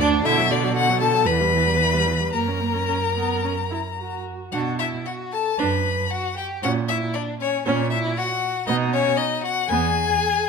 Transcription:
0.00 0.24 D2 loud
0.00 0.24 D4 loud
0.00 0.27 D4 loud
0.00 0.08 D5 loud
0.25 1.28 B2 loud
0.25 0.40 D3 loud
0.25 0.49 E4 loud
0.25 0.52 E5 loud
0.38 0.52 F#3 medium
0.50 0.65 D3 medium
0.50 0.76 D4 medium
0.50 0.75 D5 loud
0.64 0.76 F#3 medium
0.75 0.91 D3 medium
0.75 1.00 F#4 loud
0.75 1.00 F#5 loud
0.89 1.03 F#3 medium
1.01 1.15 D3 medium
1.01 1.28 A4 loud
1.01 1.28 A5 loud
1.14 1.26 F#3 medium
1.26 2.34 E2 loud
1.26 1.42 E3 medium
1.26 2.35 B4 loud
1.26 2.32 B5 loud
1.40 1.54 G3 medium
1.52 1.68 E3 medium
1.66 1.79 G3 medium
1.79 1.95 E3 medium
1.93 2.08 G3 medium
2.06 2.21 E3 medium
2.20 2.33 G3 medium
2.32 4.31 F#2 medium
2.32 2.49 A#3 medium
2.32 4.25 A#4 medium
2.32 4.21 A#5 loud
2.47 2.62 C#4 medium
2.61 2.75 A#3 medium
2.74 2.87 C#4 medium
2.88 2.96 C#4 medium
3.15 3.42 B3 medium
3.44 3.52 C#4 medium
3.71 3.79 E4 medium
3.98 4.51 F#4 medium
4.52 4.97 B2 medium
4.52 4.78 D4 medium
4.52 4.78 F#4 loud
4.52 4.60 F#5 loud
4.79 5.08 E4 medium
4.79 4.87 E5 loud
5.06 5.34 F#4 medium
5.06 5.14 F#5 medium
5.32 5.59 A4 loud
5.32 5.60 A5 loud
5.58 6.02 F#2 medium
5.58 5.83 D4 medium
5.58 6.10 B4 medium
5.58 6.12 B5 loud
6.10 6.36 F#4 loud
6.10 6.37 F#5 loud
6.37 6.62 G4 medium
6.37 6.45 G5 medium
6.63 7.06 A#2 loud
6.63 6.87 C#4 medium
6.63 6.71 F#4 medium
6.63 6.71 F#5 loud
6.88 7.17 E4 medium
6.88 6.96 E5 loud
7.14 7.40 D4 medium
7.14 7.22 D5 loud
7.40 7.65 C#4 medium
7.40 7.65 C#5 loud
7.65 8.08 A#2 loud
7.65 7.89 C#4 medium
7.65 7.91 C#4 medium
7.65 7.89 C#5 loud
7.90 8.19 E4 loud
7.90 7.98 E5 loud
8.17 8.67 F#4 loud
8.17 8.66 F#5 loud
8.67 9.09 B2 loud
8.67 8.91 B3 medium
8.67 8.95 D#4 loud
8.67 8.75 D#5 loud
8.93 9.20 C#4 loud
8.93 9.18 C#5 loud
9.17 9.45 D#4 loud
9.17 9.42 D#5 loud
9.43 9.67 F#4 loud
9.43 9.70 F#5 loud
9.68 10.12 E2 medium
9.68 9.93 B3 medium
9.68 10.48 G#4 loud
9.68 10.48 G#5 loud

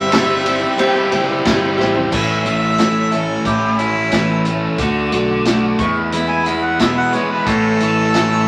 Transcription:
0.00 0.65 G1 loud
0.00 0.10 G3 medium
0.00 0.11 C4 medium
0.00 0.12 C4 soft
0.00 0.12 E4 medium
0.00 0.13 E4 medium
0.00 0.12 G4 medium
0.00 0.13 G4 medium
0.00 2.09 G4 medium
0.00 2.10 C5 medium
0.00 1.41 E5 loud
0.00 2.10 E6 medium
0.12 0.45 G3 medium
0.12 0.46 C4 medium
0.12 0.46 E4 medium
0.12 0.44 G4 medium
0.12 snare loud
0.12 ride loud
0.46 0.78 C4 medium
0.46 0.78 E4 medium
0.46 0.79 G4 medium
0.46 ride medium
0.61 0.97 C4 medium
0.61 0.96 E4 medium
0.61 0.95 G4 medium
0.78 1.12 G3 medium
0.78 1.13 C4 loud
0.78 1.12 E4 loud
0.78 1.10 G4 loud
0.78 ride loud
0.96 1.12 C4 medium
0.96 1.13 E4 medium
0.96 1.14 G4 medium
1.11 1.43 F#1 medium
1.11 1.45 G3 medium
1.11 1.45 C4 medium
1.11 1.46 E4 medium
1.11 1.45 G4 medium
1.11 ride medium
1.29 1.46 C4 medium
1.29 1.47 E4 medium
1.29 1.47 G4 medium
1.45 1.76 G1 medium
1.45 1.79 G3 medium
1.45 1.79 C4 medium
1.45 1.78 E4 medium
1.45 1.77 G4 medium
1.45 kick medium
1.45 snare loud
1.45 ride loud
1.78 2.09 A1 medium
1.78 2.11 G3 medium
1.78 2.13 C4 medium
1.78 2.13 E4 medium
1.78 2.12 G4 medium
1.78 snare medium
1.82 1.94 G4 medium
1.95 2.11 C4 medium
1.95 2.11 E4 medium
1.95 2.10 G4 medium
1.95 floor tom medium
2.11 2.43 A1 medium
2.11 2.46 A2 medium
2.11 2.46 E3 medium
2.11 2.46 A3 medium
2.11 2.44 C#4 medium
2.11 2.43 E4 medium
2.11 4.77 C#5 medium
2.11 3.15 E5 loud
2.11 4.77 A5 medium
2.11 4.77 E6 medium
2.11 kick loud
2.11 crash loud
2.44 3.35 A1 medium
2.44 4.11 E3 medium
2.44 2.79 A3 soft
2.44 2.79 C#4 soft
2.44 2.78 E4 soft
2.44 closed hi-hat medium
2.78 3.13 A2 medium
2.78 3.13 E3 medium
2.78 3.13 A3 medium
2.78 3.12 C#4 medium
2.78 3.10 E4 medium
2.78 snare loud
2.78 closed hi-hat medium
3.11 3.46 A3 soft
3.11 3.47 C#4 soft
3.11 3.46 E4 soft
3.11 3.45 A4 medium
3.11 closed hi-hat medium
3.45 4.66 A1 medium
3.45 3.79 E3 medium
3.45 3.80 A3 medium
3.45 3.79 C#4 medium
3.45 3.80 G4 medium
3.45 kick medium
3.45 closed hi-hat medium
3.49 3.78 E4 medium
3.79 4.12 A3 soft
3.79 4.13 C#4 soft
3.79 4.44 E4 medium
3.79 4.13 E4 medium
3.79 closed hi-hat medium
4.11 4.46 A2 medium
4.11 4.47 E3 medium
4.11 4.47 A3 medium
4.11 4.46 C#4 medium
4.11 4.44 E4 medium
4.11 kick medium
4.11 snare loud
4.11 closed hi-hat medium
4.45 4.79 A3 soft
4.45 4.80 C#4 soft
4.45 4.80 E4 medium
4.45 closed hi-hat medium
4.77 5.09 D2 medium
4.77 5.13 D3 medium
4.77 5.14 A3 medium
4.77 5.79 A4 medium
4.77 5.78 F#5 medium
4.77 5.78 D6 medium
4.77 kick loud
4.77 closed hi-hat medium
4.82 5.13 D4 medium
4.82 5.12 F#4 medium
5.12 5.73 B1 medium
5.12 5.80 D3 medium
5.12 5.46 D4 medium
5.12 5.47 F#4 medium
5.12 closed hi-hat medium
5.16 5.45 A3 soft
5.45 5.80 D3 medium
5.45 5.80 A3 medium
5.45 5.80 D4 medium
5.45 5.80 F#4 medium
5.45 snare loud
5.45 closed hi-hat loud
5.79 7.00 E2 medium
5.79 7.47 E2 medium
5.79 6.13 G#3 soft
5.79 6.14 B3 soft
5.79 6.14 E4 soft
5.79 7.46 G#4 medium
5.79 8.47 E5 medium
5.79 7.46 B5 medium
5.79 5.95 C#6 medium
5.79 kick loud
5.79 closed hi-hat medium
5.83 6.12 E3 soft
6.12 6.47 E3 medium
6.12 6.47 G#3 medium
6.12 6.47 B3 medium
6.12 6.46 E4 medium
6.12 6.30 B5 medium
6.12 closed hi-hat medium
6.29 6.48 G#5 medium
6.46 6.80 G#3 soft
6.46 6.81 B3 soft
6.46 6.81 E4 medium
6.46 6.65 B5 medium
6.46 closed hi-hat medium
6.50 6.80 E3 soft
6.63 6.79 F#5 medium
6.79 7.14 E2 medium
6.79 7.14 B2 medium
6.79 7.14 E3 medium
6.79 7.15 G#3 medium
6.79 7.14 B3 medium
6.79 7.13 E4 medium
6.79 6.96 E5 medium
6.79 kick medium
6.79 snare loud
6.79 closed hi-hat medium
6.97 7.16 F#5 medium
7.13 7.48 G#3 soft
7.13 7.48 B3 soft
7.13 7.47 E4 soft
7.13 7.32 C#5 medium
7.13 closed hi-hat medium
7.17 7.46 E3 soft
7.30 7.49 B4 medium
7.46 7.77 A1 loud
7.46 7.81 A2 medium
7.46 7.81 E3 medium
7.46 7.81 A3 medium
7.46 7.81 C#4 medium
7.46 7.79 E4 medium
7.46 8.47 A4 loud
7.46 8.47 A4 medium
7.46 8.47 C#6 medium
7.46 kick loud
7.46 closed hi-hat medium
7.80 8.47 A1 loud
7.80 8.47 E3 medium
7.80 8.13 A3 soft
7.80 8.14 C#4 soft
7.80 8.14 E4 medium
7.80 closed hi-hat medium
8.13 8.47 A2 medium
8.13 8.47 E3 medium
8.13 8.47 A3 medium
8.13 8.47 C#4 medium
8.13 8.46 E4 medium
8.13 snare loud
8.13 closed hi-hat medium

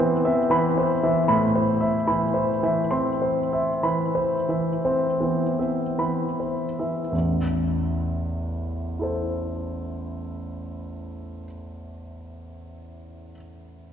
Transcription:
0.00 1.24 A2 soft
0.00 0.50 E3 soft
0.00 0.23 B3 soft
0.00 0.25 C4 soft
0.00 0.78 C5 soft
0.00 0.25 E5 soft
0.00 0.51 B5 soft
0.00 2.91 C6 medium
0.25 0.66 C4 soft
0.25 0.66 E5 soft
0.50 0.91 E3 soft
0.50 0.92 B5 soft
0.78 1.18 C5 soft
1.03 1.44 E3 soft
1.03 1.44 E5 soft
1.28 7.09 A2 soft
1.28 1.69 B5 soft
1.55 1.96 C5 soft
1.81 2.22 E5 soft
2.07 2.50 E3 soft
2.07 2.50 B5 soft
2.34 2.78 C5 soft
2.63 3.09 E3 soft
2.63 3.09 E5 soft
2.91 3.38 C4 soft
2.91 3.38 C6 soft
3.22 3.69 C5 soft
3.53 4.01 E5 soft
3.83 4.34 E3 soft
3.83 4.34 B5 soft
4.15 4.68 C5 soft
4.49 5.05 E3 soft
4.49 5.05 E5 soft
4.85 5.43 C4 soft
4.85 5.43 C5 soft
5.20 5.82 E3 soft
5.20 5.58 B3 soft
5.59 6.23 C4 soft
5.59 6.23 E5 soft
5.98 6.64 E3 soft
5.98 6.65 B5 soft
6.40 7.00 C5 soft
6.79 7.13 E3 soft
6.79 7.13 E5 soft
7.12 11.44 A1 soft
7.12 11.44 E2 soft
8.99 13.31 E4 soft
8.99 13.34 A4 soft
9.03 13.36 C5 soft

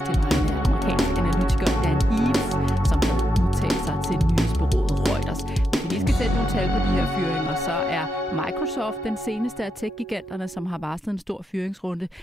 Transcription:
0.00 6.03 C#3 medium
0.00 6.03 C#4 medium
0.00 6.03 F#4 medium
0.00 6.06 F#4 medium
0.00 6.07 C#5 medium
0.00 0.63 F#5 medium
0.00 1.26 G#5 medium
0.06 closed hi-hat soft
0.14 kick loud
0.14 closed hi-hat medium
0.23 closed hi-hat soft
0.31 0.64 C#2 medium
0.31 snare loud
0.31 closed hi-hat medium
0.40 kick medium
0.48 closed hi-hat medium
0.65 1.14 F#1 medium
0.65 6.05 A4 medium
0.65 kick loud
0.65 closed hi-hat medium
0.82 closed hi-hat medium
0.90 closed hi-hat soft
0.99 snare loud
0.99 closed hi-hat medium
1.16 1.65 F#1 loud
1.16 closed hi-hat medium
1.24 6.09 A5 medium
1.33 closed hi-hat medium
1.41 closed hi-hat soft
1.50 kick loud
1.50 closed hi-hat medium
1.58 closed hi-hat soft
1.67 1.82 A1 medium
1.67 snare loud
1.67 closed hi-hat medium
1.84 1.99 C#2 medium
1.84 closed hi-hat medium
2.01 2.84 F#1 medium
2.01 kick loud
2.01 closed hi-hat medium
2.17 closed hi-hat medium
2.26 closed hi-hat soft
2.34 snare loud
2.34 closed hi-hat medium
2.51 closed hi-hat medium
2.68 closed hi-hat medium
2.77 closed hi-hat soft
2.85 3.01 C#2 loud
2.85 kick loud
2.85 closed hi-hat medium
2.94 closed hi-hat soft
3.02 3.35 A1 loud
3.02 snare loud
3.02 closed hi-hat medium
3.19 closed hi-hat medium
3.36 3.86 F#1 medium
3.36 kick loud
3.36 closed hi-hat medium
3.53 closed hi-hat medium
3.62 closed hi-hat soft
3.70 snare loud
3.70 closed hi-hat medium
3.87 4.36 F#1 loud
3.87 closed hi-hat medium
4.04 closed hi-hat medium
4.12 closed hi-hat soft
4.21 kick medium
4.21 closed hi-hat medium
4.29 closed hi-hat soft
4.38 4.53 A1 loud
4.38 snare loud
4.38 closed hi-hat medium
4.55 4.70 C#2 loud
4.55 closed hi-hat medium
4.72 5.55 F#1 medium
4.72 kick loud
4.72 closed hi-hat medium
4.89 closed hi-hat medium
4.97 closed hi-hat soft
5.06 snare loud
5.06 closed hi-hat loud
5.23 closed hi-hat medium
5.39 closed hi-hat medium
5.48 closed hi-hat soft
5.56 kick loud
5.56 closed hi-hat medium
5.65 closed hi-hat soft
5.73 snare loud
5.73 closed hi-hat medium
5.82 closed hi-hat soft
5.90 6.06 F#2 medium
5.90 snare soft
5.90 closed hi-hat medium
6.07 7.05 F#1 medium
6.07 9.54 C#3 medium
6.07 9.54 C#4 medium
6.07 9.54 F#4 medium
6.07 9.54 F#5 medium
6.07 kick loud
6.07 crash medium
6.07 impact medium
6.12 9.55 C#5 medium
6.18 9.55 G#5 medium

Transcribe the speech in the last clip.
Det var en øh, amerikansk analytiker, Dan Eves, som havde udtalt sig til nyhedsbyrået Reuters. Hvis vi lige skal sætte nogle tal på de her fyringer, så er Microsoft den seneste af tech-giganterne, som har varslet en stor fyringsrunde.